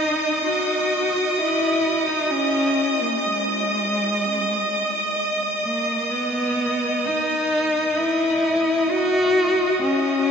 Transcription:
Already playing: D#4 D#5 D#6
0.45 F#4
1.39 E4
2.08 D#4
2.31 C#4
3.01 A#3
3.26 G#3
5.65 A#3
6.10 B3
7.06 D#4
7.97 E4
8.90 F#4
9.82 C#4

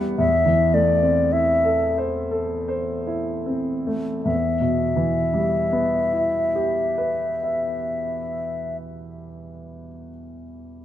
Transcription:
Already playing: E2 G3 B3 E4 G4 B4 E5
0.18 E2 E5
0.46 E3
0.73 A3 D5
1.02 C4
1.32 E4 E5
1.65 A4
1.98 C5
2.31 A4
2.68 C5
3.07 E4
3.46 C4
3.87 A3
4.24 E2 E5
4.60 B2
4.96 E3
5.33 G3
5.72 B3
6.13 E4
6.55 G4
6.98 B4
7.43 E5

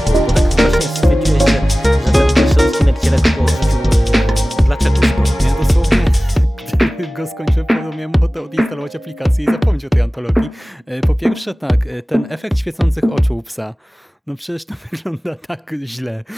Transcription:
Already playing: D#3 D4 F4 G4 A#4 D5 F5 G5
0.07 D#1, closed hi-hat, shaker
0.14 D4 F4 G4 D#5, shaker
0.29 D#1, closed hi-hat
0.36 D4 F4 G4 D#5, kick, open hi-hat, shaker
0.51 closed hi-hat, shaker
0.58 D4 F4 G4 A#4 D5, snare, shaker
0.73 A#4, cross-stick, closed hi-hat
0.81 C#4 D#4 G#4, open hi-hat, shaker
0.96 closed hi-hat, shaker
1.03 C#2 D#4 F4 C5 C#5, kick, shaker
1.25 G#1, open hi-hat, shaker
1.40 C4 D#4 F4 C#5, closed hi-hat, shaker
1.48 snare, shaker
1.62 G#1 C6
1.70 open hi-hat, shaker
1.84 C#2 A#4, closed hi-hat, shaker
1.92 shaker
2.07 C#2, open hi-hat
2.14 C4 D#4 F4 G#4 C#5, kick, open hi-hat, shaker
2.29 closed hi-hat, shaker
2.36 C4 D#4 F4 C#5, snare, shaker
2.51 kick, closed hi-hat
2.59 C4 D#4 F4 A#4 C#5, open hi-hat, shaker
2.73 A#4, closed hi-hat, shaker
2.81 G#1 G#3 G4 A#4, kick
2.86 C5
2.96 A#5
3.03 D#2, open hi-hat, shaker
3.17 kick, closed hi-hat, shaker
3.25 snare, shaker
3.40 D#2 G5
3.48 cross-stick, open hi-hat, shaker
3.62 G#1, closed hi-hat, shaker
3.70 shaker
3.84 G#1, closed hi-hat
3.92 kick, open hi-hat, shaker
4.06 closed hi-hat, shaker
4.14 snare, shaker
4.29 cross-stick, closed hi-hat
4.36 open hi-hat, shaker
4.51 closed hi-hat, shaker
4.59 F#1 F#3 C#4 F4 G#4 A#4, kick, shaker
4.66 A#4
4.80 C#2 F5, open hi-hat, shaker
4.95 closed hi-hat, shaker
5.03 snare, shaker
5.18 C#2
5.25 open hi-hat, shaker
5.40 F#1 G#5, closed hi-hat, shaker
5.48 shaker
5.62 F#1, open hi-hat
5.69 kick, open hi-hat, shaker
5.84 closed hi-hat, shaker
5.92 F#1, snare, shaker
6.07 kick, closed hi-hat
6.14 open hi-hat, shaker
6.29 closed hi-hat, shaker
6.36 D#4, kick
6.44 D5
6.59 open hi-hat
6.73 kick
6.81 snare
6.95 G5
7.03 open hi-hat
7.48 kick, open hi-hat
7.70 snare
7.92 C#4, open hi-hat
8.11 C5, kick
8.36 open hi-hat
8.44 D#5
8.59 snare
8.81 open hi-hat
9.18 open hi-hat
9.25 kick, open hi-hat
9.48 snare
9.62 kick
9.70 open hi-hat
9.92 kick
10.14 open hi-hat
10.29 kick
10.37 snare
10.59 open hi-hat
11.03 kick, open hi-hat
11.25 snare
11.48 open hi-hat
11.70 kick
11.92 open hi-hat
12.14 snare
12.36 open hi-hat
12.51 kick
12.73 open hi-hat
12.81 kick, open hi-hat
13.03 snare
13.18 kick
13.25 open hi-hat

